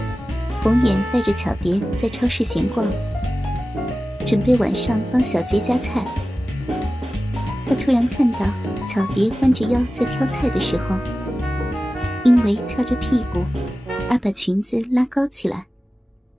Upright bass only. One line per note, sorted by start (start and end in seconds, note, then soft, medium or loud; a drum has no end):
0.07 0.18 F#1 medium
0.19 0.28 E1 medium
0.29 0.60 B1 medium
0.62 0.93 C#2 loud
0.95 1.26 D#2 medium
1.27 1.59 E2 loud
1.61 1.92 F#2 loud
1.93 2.24 G#2 medium
2.26 2.57 F2 medium
2.58 2.89 D#2 medium
2.89 3.21 G#1 medium
3.23 3.54 F#1 medium
3.55 3.87 A#1 medium
3.87 4.19 B1 medium
4.20 4.52 C#2 medium
4.52 4.72 D#2 loud
4.73 muted upright bass stroke soft
4.86 5.17 G#2 medium
5.18 5.50 F#2 loud
5.50 5.82 F2 loud
5.83 6.15 D#2 medium
6.16 6.48 F#2 medium
6.48 6.60 C#2 medium
6.60 6.70 B1 medium
6.71 6.81 G#1 medium
6.83 7.13 D#2 medium
7.14 7.45 G#1 loud
7.47 7.78 B1 loud
7.79 8.10 D#2 medium
8.11 8.43 F2 loud
8.44 8.76 F#2 loud
8.77 9.08 G#2 medium
9.09 9.28 B2 loud
9.29 muted upright bass stroke soft
9.42 9.74 F#2 loud
9.75 9.87 D#2 medium
9.87 9.96 B1 medium
9.97 10.06 G#1 medium
10.06 10.38 C#2 medium
10.39 10.71 B1 medium
10.72 11.04 G#1 medium
11.05 11.37 A#1 medium
11.39 11.70 C#2 medium
11.71 11.81 D#2 medium
11.81 11.92 B1 medium
11.93 12.02 G#1 medium
12.02 12.22 F#2 medium
12.24 muted upright bass stroke soft
12.36 12.68 E2 medium
12.69 13.00 D#2 medium
13.01 13.13 D2 medium
13.12 13.22 B1 medium
13.22 13.33 G#1 medium
13.33 13.65 C#2 medium
13.67 13.98 B1 medium
13.99 14.12 A#1 medium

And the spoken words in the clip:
宏远带着巧蝶在超市闲逛，准备晚上帮小杰夹菜。他突然看到巧蝶弯着腰在挑菜的时候，因为翘着屁股而把裙子拉高起来，